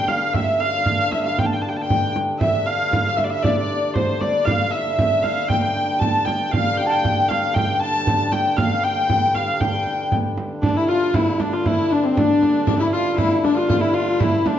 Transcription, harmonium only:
Already playing: G2 D3
2.41 G2 D3
6.52 G2 D3
10.65 G2 D3

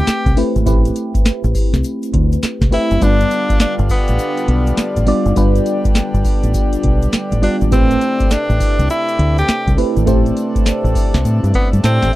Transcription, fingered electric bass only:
0.07 muted fingered electric bass stroke
0.26 C2
0.56 G#1
0.67 A1
1.15 muted fingered electric bass stroke
1.44 A1
1.73 C2
2.14 D2
2.43 muted fingered electric bass stroke
2.61 C2
2.91 F#1
3.02 G1
3.50 muted fingered electric bass stroke
3.79 G1
4.09 A1
4.48 B1
4.78 muted fingered electric bass stroke
4.96 A1
5.26 F#1
5.37 G1
5.85 muted fingered electric bass stroke
6.14 G1
6.43 A1
6.84 B1
7.13 muted fingered electric bass stroke
7.32 A1
7.61 G#1
7.72 A1
8.20 muted fingered electric bass stroke
8.49 A1
8.79 C2
9.19 D2
9.48 muted fingered electric bass stroke
9.67 C2
9.96 G#1
10.07 A1
10.56 muted fingered electric bass stroke
10.84 A1
11.14 C2
11.25 A2
11.44 G2
11.73 G2
11.84 A2
12.02 A1

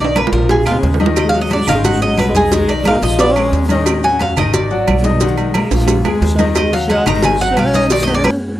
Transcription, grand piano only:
Already playing: D#5
0.16 A#3 A#4 A#5
0.33 F3 F4 F5
0.66 G#3 G#4 G#5
1.00 D#3 D#4 D#5
1.33 F#3 F#4 F#5
1.67 D#3 D#4 D#5
2.01 F#3 F#4 F#5
2.35 D#4 D#5 D#6
2.52 D#3 D#4 D#5
2.86 A#3 A#4 A#5
3.03 F3 F4 F5
3.36 G#3 G#4 G#5
3.70 D#3 D#4 D#5
4.04 F#3 F#4 F#5
4.37 D#3 D#4 D#5
4.71 F#3 F#4 F#5
5.04 D#4 D#5 D#6
5.22 D#3 D#4 F#5
5.56 A#3 A#4 A#5
5.72 F3 F4 F5
6.05 G#3 G#4 G#5
6.39 D#3 D#4 D#5
6.73 F#3 F#4 F#5
7.06 D#3 D#4 D#5
7.40 F#3 F#4 F#5
7.74 D#4 D#5 D#6
7.91 D#3 D#4 D#5
8.24 A#3 A#4 A#5

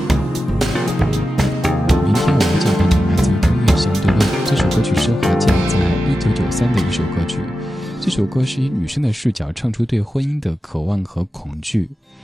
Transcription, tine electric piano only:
0.10 C3 F3 A#3 D#4 G#4
0.86 C3 F3 A#3 D#4 G#4
1.38 D#5
1.63 C3 F3 A#3 D#4 G#4 G5
1.88 D3 G3 C4 F4 A4
2.13 D3 G3 C4 F4 A4
2.65 D3 G3 C4 F4 A4
3.68 D3 G3 C4 F4 A4
4.45 D3 G3 C4 F4 C5
4.97 D5
5.23 D3 G3 C4 F4 A4 F5
5.47 D3 G3 C4 F4 A4

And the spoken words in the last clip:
明天我要嫁给你，来自于音乐相对论。这首歌曲是华健在一九九三的一首歌曲。这首歌是以女生的视角唱出对婚姻的渴望和恐惧。